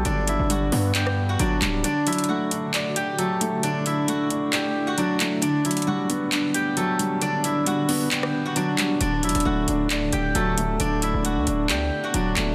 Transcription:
Already playing: D3 F#3 G3 A3 B3 D4 E4 G4 A4 E5 G5
0.05 G1 D3 D4 D5, closed hi-hat
0.28 E4 E5, closed hi-hat
0.39 G1
0.50 G3 F#4 F#5, closed hi-hat
0.72 G2 B3, open hi-hat
0.94 D4 G4 G5, clap, closed hi-hat
1.07 cross-stick
1.29 F#4 F#5
1.39 G1 F#3 D4 D5, closed hi-hat
1.62 D1 G3, clap, closed hi-hat
1.84 D3 A3 D4 F#4 D5, closed hi-hat
2.06 F#3 E4 E5, closed hi-hat
2.13 closed hi-hat
2.18 closed hi-hat
2.24 closed hi-hat
2.29 A3 F#4 F#5
2.51 D4, closed hi-hat
2.74 D5, clap, closed hi-hat
2.96 G4 G5, closed hi-hat
3.18 F#3 A3 A4, closed hi-hat
3.41 A3, closed hi-hat
3.63 D3 D4 E4 D5, closed hi-hat
3.86 E4 E5, closed hi-hat
4.08 A3 F#4 F#5, closed hi-hat
4.30 D4, closed hi-hat
4.53 G4 D5 G5, clap, closed hi-hat
4.87 F#4 F#5
4.98 F#3 D4 D5, closed hi-hat
5.20 A3, clap, closed hi-hat
5.42 D3 B3 D4 D5, closed hi-hat
5.65 F#3 E4 E5, closed hi-hat
5.71 closed hi-hat
5.77 closed hi-hat
5.82 closed hi-hat
5.87 G3 F#4 F#5
6.10 B3, closed hi-hat
6.32 D4, clap, closed hi-hat
6.54 G4 G5, closed hi-hat
6.77 F#3 A3 A4, closed hi-hat
6.99 G3, closed hi-hat
7.21 D3 D4 D5, closed hi-hat
7.44 E4 E5, closed hi-hat
7.66 G3 F#4 F#5, closed hi-hat
7.89 B3, open hi-hat
8.11 D4 G4 G5, clap, closed hi-hat
8.23 cross-stick
8.46 F#4 F#5
8.56 F#3 D4 D5, closed hi-hat
8.78 G3, clap, closed hi-hat
9.01 D1 D3 A3 D4 D5, closed hi-hat
9.23 E1 F#3 E4 E5, closed hi-hat
9.29 closed hi-hat
9.35 D1, closed hi-hat
9.40 closed hi-hat
9.45 D1 A3 F#4 F#5
9.68 D1 D4, closed hi-hat
9.90 D5, clap, closed hi-hat
10.13 D1 G4 G5, closed hi-hat
10.35 D1 F#3 A3 A4, closed hi-hat
10.57 A3, closed hi-hat
10.80 D1 D3 B3 D4 D5, closed hi-hat
11.02 E4 E5, closed hi-hat
11.14 D1
11.24 A3 F#4 F#5, closed hi-hat
11.36 D2
11.47 D1 D4, closed hi-hat
11.69 D2 G4 D5 G5, clap, closed hi-hat
12.04 F#4 F#5
12.14 D1 F#3 D4 D5, closed hi-hat
12.36 D1 A3, clap, closed hi-hat

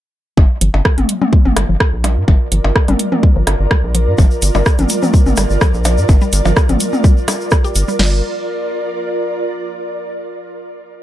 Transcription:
0.37 G1 G3 F4, kick, percussion blips
0.61 G1 F3, closed hi-hat
0.74 G1, percussion blips
0.85 F3, kick, cross-stick
0.98 G1, closed hi-hat, mid tom
1.05 A#4, closed hi-hat
1.20 G3 D5, mid tom
1.33 kick
1.45 G1 F3, mid tom
1.56 G1, cross-stick, closed hi-hat, percussion blips
1.69 G1 F3
1.80 kick, cross-stick
1.93 A#1
2.04 G3, closed hi-hat, percussion blips
2.17 G2
2.28 G1 F3, kick, percussion blips
2.52 G1 F3, closed hi-hat
2.64 G1, percussion blips
2.76 kick, cross-stick
2.88 G1 G3, closed hi-hat, mid tom
2.99 closed hi-hat
3.12 F3, mid tom
3.23 kick
3.36 G1 F3
3.47 G1, cross-stick, closed hi-hat, percussion blips
3.60 G1
3.71 G3, kick, cross-stick
3.84 A#1
3.95 F3, closed hi-hat
4.07 G2
4.18 G1 F3, kick, percussion blips, shaker
4.31 shaker
4.42 G1, closed hi-hat, shaker
4.55 G1 G3, percussion blips, shaker
4.66 kick, cross-stick, shaker
4.78 G1 F3, closed hi-hat, mid tom, shaker
4.89 closed hi-hat, shaker
5.03 F3, mid tom, shaker
5.14 kick, shaker
5.26 G1, mid tom, shaker
5.37 G1 G3, cross-stick, closed hi-hat, percussion blips, shaker
5.50 G1, shaker
5.61 F3, kick, cross-stick, shaker
5.74 A#1, shaker
5.85 F3, closed hi-hat, percussion blips, shaker
5.98 G2, shaker
6.09 G1, kick, percussion blips, shaker
6.21 G3, shaker
6.33 G1, closed hi-hat, shaker
6.45 G1 F3, percussion blips, shaker
6.57 kick, cross-stick, shaker
6.69 G1 F3, closed hi-hat, mid tom, shaker
6.80 closed hi-hat, shaker
6.93 mid tom, shaker
7.04 G3, kick, shaker
7.17 shaker
7.28 G3, cross-stick, closed hi-hat, percussion blips, shaker
7.41 shaker
7.51 G3, kick, cross-stick, shaker
7.64 G4, shaker
7.75 G1, closed hi-hat, shaker
7.88 G3, shaker
7.99 G1 G3 F4, snare, crash
8.07 A#4
8.14 D5

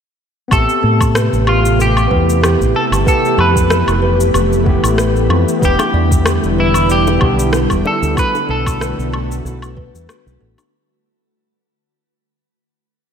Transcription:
0.48 A1 C3 B3 C4 G4 E5, kick, low woodblock, shaker
0.52 A3 G4 A4 B4
0.69 shaker
0.83 A2 A4
1.01 kick, low woodblock, shaker
1.15 B4, cross-stick, shaker
1.33 A1, shaker
1.47 F4 G4, low woodblock
1.65 shaker
1.79 G4 A4, shaker
1.97 low woodblock, shaker
2.08 E2 B3 C4 E4 B4, kick
2.13 G4
2.29 shaker
2.43 G4, cross-stick, low woodblock, shaker
2.60 A1, kick, shaker
2.75 A4
2.91 G1, low woodblock, shaker
3.04 E3 A3 B3 E4 B4, kick, shaker
3.08 G4 A4
3.25 shaker
3.38 F2 G4 B4, low woodblock
3.56 kick, shaker
3.70 A4, cross-stick, shaker
3.87 F1, low woodblock, shaker
4.02 B4
4.20 shaker
4.34 F1 G4, low woodblock, shaker
4.53 shaker
4.64 A3 B3 E4 A4, kick
4.69 G4
4.84 A1, low woodblock, shaker
4.98 B4, cross-stick, shaker
5.16 shaker
5.30 F2 G4, low woodblock
5.48 shaker
5.59 E1 D3 G3 B3 D4 E4 B4, kick, shaker
5.65 G4
5.79 high bongo, low woodblock, shaker
5.94 E2 D5
6.11 kick, shaker
6.26 G4, cross-stick, low woodblock, shaker
6.43 E1, shaker
6.58 E4 B4
6.74 low woodblock, shaker
6.90 G4 D5, shaker
7.07 high bongo, shaker
7.19 B1 B3 D4 E4 G4, kick, low woodblock
7.24 G4
7.39 shaker
7.53 B4, cross-stick, shaker
7.70 E1, kick, low woodblock, shaker
7.85 A4 D5, high bongo
8.02 D2, shaker
8.15 A3 B3 D4 F#4, kick, low woodblock, shaker
8.19 A4 B4
8.35 high bongo, shaker
8.49 B1 A4
8.66 kick, low woodblock, shaker
8.81 B4, cross-stick, shaker
8.98 B1, shaker
9.13 F#4, low woodblock
9.32 shaker
9.45 B1 A4, shaker
9.62 low woodblock, shaker
9.77 B4, kick
9.95 E2, shaker
10.09 F#4, cross-stick, low woodblock, shaker
10.26 B1, shaker
10.41 A1 A4
10.58 high bongo, low woodblock, shaker

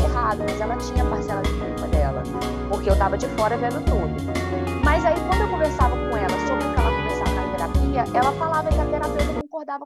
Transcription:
0.00 B1 B2 D#3 B3 C#4 D#4 G#4 C#5, kick, closed hi-hat
0.31 D#2, closed hi-hat
0.40 B3 D#4 G#4 D#5
0.48 B1, cross-stick, closed hi-hat
0.64 B3 D#4 G#4 B4
0.80 closed hi-hat
0.96 A#1 B3 D#4 G#4 B4, kick, closed hi-hat
1.28 G#1 B3 D#4 G#4 B4, closed hi-hat
1.44 A#1, kick, cross-stick, closed hi-hat
1.61 B3 D#4 G#4 D#5
1.76 B1, closed hi-hat
1.92 C#2 C#3 F#3 B3 C#4 F#4 G#4 C#5, kick, closed hi-hat
2.24 A#1, closed hi-hat
2.34 B3 F#4 G#4 B4
2.41 B1 B4 D#5, cross-stick, closed hi-hat
2.73 A#4 C#5, closed hi-hat
2.90 C#2 C#3 D#3 B3 C#4 F4 B4 D#5 F5, kick, closed hi-hat
3.21 A#1 C#4 F4 B4 C#5, cross-stick, closed hi-hat
3.38 G#1, cross-stick, closed hi-hat
3.54 C#4 F4 B4 C#5
3.71 closed hi-hat
3.87 D#2 D#3 C#4 F4 F#4 D#5, kick, closed hi-hat
4.18 F#2, closed hi-hat
4.28 C#4 F4 F#4 D#5
4.35 F2 A#3 C#4 F#4, cross-stick, closed hi-hat
4.52 C#4 F4 F#4 C#5
4.67 G#4, closed hi-hat
4.83 A#1 C#4 F4 F#4 A#4, kick, closed hi-hat
5.15 B1 C#4 F4 F#4 G#4 D#5, closed hi-hat
5.31 C#2 C#4 F#4 A#4, kick, cross-stick, closed hi-hat
5.48 C#4 F4 F#4 A#4
5.64 closed hi-hat
5.72 cross-stick
5.79 B1 B2 F#3 B3 D4 F#4 G#4 D5, kick, closed hi-hat
6.12 C#2, closed hi-hat
6.21 B3 F#4 G#4 A#4
6.29 D2 A#4, cross-stick, closed hi-hat
6.46 B3 F#4 G#4 D5
6.60 G#4, closed hi-hat
6.77 C#2 B3 D4 F#4 G#4 A#4 B4, kick, closed hi-hat
7.09 B1 B3 F#4 G#4 D5, closed hi-hat
7.26 A#1 D4 G#4 B4, kick, cross-stick, closed hi-hat
7.43 B3 F#4 G#4 D5
7.57 B1, closed hi-hat
7.75 C#2 C#3 F#3 B3 C#4 F#4 G#4 C#5, kick, closed hi-hat
8.06 G#2, closed hi-hat
8.15 B3 F#4 G#4 C#5
8.22 G#1 C#5 F5, cross-stick, closed hi-hat
8.54 D#5 F#5, closed hi-hat
8.71 A#1 A#2 F3 A#3 D4 F4 G#4 D5, kick, closed hi-hat
9.03 B1 A#3 F4 G#4 D5, cross-stick, closed hi-hat
9.19 B1, kick, cross-stick, closed hi-hat
9.36 A#3 F4 G#4 A#4

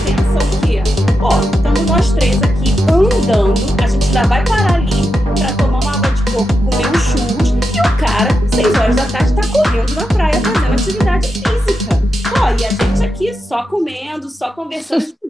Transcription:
Already playing: G2 G3, downlifter
0.07 G1 G3, closed hi-hat, tambourine
0.18 D3 G3 A#3, kick, closed hi-hat, tambourine
0.40 G1 D4, cross-stick, open hi-hat, tambourine
0.52 G3, closed hi-hat, tambourine
0.63 kick, closed hi-hat, tambourine
0.75 G1
0.85 G1 A3, open hi-hat, tambourine
0.97 G2 G3, closed hi-hat, tambourine
1.08 A#3, kick, cross-stick, closed hi-hat, tambourine
1.20 G1 G3
1.30 G1 D3 G3 A#3, open hi-hat, tambourine
1.42 G3, closed hi-hat, tambourine
1.53 G3, kick, closed hi-hat, tambourine
1.65 F1 D3 G3 A#3
1.76 A3, cross-stick, open hi-hat, tambourine
1.87 A1 G3, closed hi-hat, tambourine
1.98 D3 G3 A#3, kick, closed hi-hat, tambourine
2.21 G1 D4, open hi-hat, tambourine
2.33 G3, closed hi-hat, tambourine
2.43 kick, cross-stick, closed hi-hat, tambourine
2.55 G1
2.66 G1 A3, open hi-hat, tambourine
2.78 G2 G3, closed hi-hat, tambourine
2.88 A#3, kick, closed hi-hat, tambourine
3.00 G1 G3
3.11 G1 D3 G3 A#3, cross-stick, open hi-hat, tambourine
3.23 G3, closed hi-hat, tambourine
3.33 G3, kick, closed hi-hat, tambourine
3.45 D3 G3 A#3
3.56 A3, open hi-hat, tambourine
3.68 G1 G3, closed hi-hat, tambourine
3.79 D3 G3 A#3, kick, cross-stick, closed hi-hat, tambourine
4.01 G1 D4, open hi-hat, tambourine
4.13 G3, closed hi-hat, tambourine
4.24 kick, closed hi-hat, tambourine
4.36 G1
4.46 G1 A3, cross-stick, open hi-hat, tambourine
4.58 G2 G3, closed hi-hat, tambourine
4.69 A#3, kick, closed hi-hat, tambourine
4.81 G1 G3
4.91 G1 D3 G3 A#3, open hi-hat, tambourine
5.03 F3, closed hi-hat, tambourine
5.14 G3, kick, cross-stick, closed hi-hat, tambourine
5.26 G1 D3 G3 A#3
5.36 G3, open hi-hat, tambourine
5.48 D4, closed hi-hat, tambourine
5.59 D#3 G#3 B3, kick, cross-stick, closed hi-hat, tambourine
5.82 F4, open hi-hat, tambourine
5.93 G#3, closed hi-hat, tambourine
6.04 kick, clap, closed hi-hat, tambourine
6.27 A#3, cross-stick, open hi-hat, tambourine
6.39 G#3, closed hi-hat, tambourine
6.49 B3, kick, closed hi-hat, tambourine
6.61 G#3
6.72 D#3 G#3 B3, open hi-hat, tambourine
6.84 G#3, clap, closed hi-hat, tambourine
6.94 G#3, kick, cross-stick, clap, closed hi-hat, tambourine
7.06 D#3 G#3 B3
7.17 A#3, open hi-hat, tambourine
7.29 G#3, closed hi-hat, tambourine
7.39 D#3 G#3 B3, kick, closed hi-hat, tambourine
7.62 F4, cross-stick, open hi-hat, tambourine
7.74 G#3, closed hi-hat, tambourine
7.85 kick, clap, closed hi-hat, tambourine
8.07 A#3, open hi-hat, tambourine
8.19 G#3, closed hi-hat, tambourine
8.30 B3, kick, cross-stick, closed hi-hat, tambourine
8.42 G#3
8.52 D#3 G#3 B3, open hi-hat, tambourine
8.64 G#3, clap, closed hi-hat, tambourine
8.75 G#3, kick, clap, closed hi-hat, tambourine
8.87 D#3 G#3 B3
8.97 A#3, cross-stick, open hi-hat, tambourine
9.09 G#3, closed hi-hat, tambourine
9.20 D#3 G#3 B3, kick, closed hi-hat, tambourine
9.43 F4, open hi-hat, tambourine
9.54 G#3, closed hi-hat, tambourine
9.65 kick, cross-stick, clap, closed hi-hat, tambourine
9.88 A#3, open hi-hat, tambourine
10.00 G#3, closed hi-hat, tambourine
10.10 B3, kick, closed hi-hat, tambourine
10.22 G#3
10.33 D#3 G#3 B3, cross-stick, open hi-hat, tambourine
10.45 G#3, clap, closed hi-hat, tambourine
10.55 G#3, kick, clap, closed hi-hat, tambourine
10.67 D#3 G#3 B3
10.78 A#3, open hi-hat, tambourine
10.90 G#3, closed hi-hat, tambourine
11.00 D#3 G#3 B3, kick, cross-stick, closed hi-hat, tambourine
11.23 F4, open hi-hat, tambourine
11.35 G#3, closed hi-hat, tambourine
11.46 kick, clap, closed hi-hat, tambourine
11.68 A#3, cross-stick, open hi-hat, tambourine
11.80 G#3, closed hi-hat, tambourine
11.91 B3, kick, closed hi-hat, tambourine
12.03 G#3
12.13 G#3, open hi-hat, tambourine
12.25 G#3, clap, closed hi-hat, tambourine
12.36 G#3, kick, cross-stick, clap, closed hi-hat, tambourine
12.58 A#3, open hi-hat, tambourine
12.70 G#3, closed hi-hat, tambourine
12.81 G1 D3 G3 A#3, kick, snare, clap

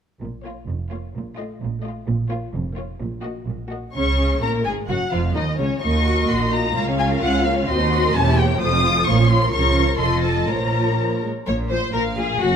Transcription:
0.21 A#1 A#2
0.45 A#3 F4 C#5
0.69 F1 F2
0.92 A#3 F4 C#5
1.15 A#1 A#2
1.38 A3 F4 D#5
1.61 A#1 A#2
1.84 A3 F4 D#5
2.08 A#1 A#2
2.30 A#3 F4 C#5
2.54 F1 F2
2.76 A#3 F4 C#5
3.00 A#1 A#2
3.23 A#3 F#4 D#5
3.47 A#1 A#2
3.71 A#3 F#4 D#5
3.94 C#2 C#3 C#4 C#5 C#6
4.42 A#1 A#2 A#3 A#4 A#5
4.65 G#1 G#2 G#3 G#4 G#5
4.89 F#1 F#2 F#3 F#4 F#5
5.12 F1 F2 F3 F4 F5
5.35 D#2 D#3 D#4 D#5
5.58 C#2 C#3 C#4 C#5
5.82 D#2 A#3 F#4 D#5 C#6
5.94 D#4
6.06 F#4
6.18 A#4
6.29 A#1 A#2 F#4 C6
6.41 D#4
6.52 A#3 A#5
6.64 D#4
6.75 C#2 A#3 C#4 F4 F5 A#5
6.88 C#4
6.99 F4 G#5
7.11 A#4
7.22 C#2 F4 F#5
7.34 C#4
7.45 A#3 F5
7.57 C#4
7.68 D#2 C4 F#4 D#5 C6
7.81 D#4
7.92 F#4
8.04 A#4
8.14 E1 E2 A#3 C#4 G4 C#5 A5
8.27 E4
8.38 G4 G5
8.51 A#4
8.60 F1 F2 F3 A3 F4 C5 D#6
8.73 C4
8.85 F4
8.97 A4
9.06 A#1 A#2 A#3 C#5 C#6
9.20 C#4
9.28 F4 C6
9.43 A#4
9.53 C#2 C#3 F3 F4 A#4 C#5 C#6
9.99 F1 F2 F3 F4 A4 D#5 C6
10.23 A5
10.47 A#1 A#2 F3 F4 A#4 C#5 A#5
10.98 F3
11.22 G#3
11.47 A#1 A#2 F3 A#3 C#5
11.70 F3 A#3 C5
11.94 A#1 A#2 F3 A#3 A#4 F5
12.17 F3 A#3 G#4
12.41 F#1 F#2 F#3 A#3 F#4 F#5

